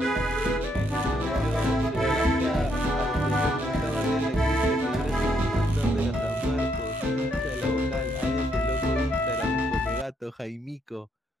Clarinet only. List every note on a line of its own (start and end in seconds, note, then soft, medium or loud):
0.31 0.38 G#4 medium
0.36 0.46 A4 medium
0.45 0.65 B4 medium
0.64 0.82 D5 medium
6.13 6.41 E5 medium
6.58 7.03 E5 medium
7.01 7.16 C5 medium
7.16 7.30 C5 medium
7.31 7.60 D5 medium
7.62 7.90 C5 medium
7.91 8.23 C5 medium
8.22 8.45 E5 medium
8.51 8.94 E5 loud
8.96 9.03 D5 medium
9.11 9.43 E5 loud
9.41 9.71 A5 loud
9.71 9.85 A5 loud
9.86 10.01 E5 medium